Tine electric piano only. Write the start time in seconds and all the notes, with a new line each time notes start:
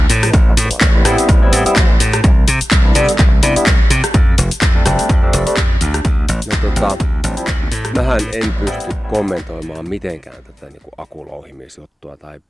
0.94 G3 B3 C4 E4
1.04 G3 B3 C4 E4
1.42 G3 B3 C4 E4
1.66 G3 B3 C4 E4
2.84 G3 B3 D4 E4
2.95 G3 B3 D4 A4
3.43 G3 B3 D4 E4
3.56 G3 B3 D4 E4
4.75 G3 A3 C4 D4
4.85 G3 A3 C4 D4
5.22 G3 A3 C4 D4
5.46 G3 A3 C4 D4
6.65 F3 G3 C4 E4
6.76 F3 G3 C4 G4
7.23 F3 G3 C4 D4
7.37 F3 G3 C4 E4
8.56 G3 B3 C4 E4
8.66 G3 B3 C4 E4
9.04 G3 B3 C4 E4
9.27 G3 B3 C4 E4
10.46 G3 B3 D4 E4
10.57 G3 B3 D4 A4
11.04 G3 B3 D4 E4
11.18 G3 B3 D4 E4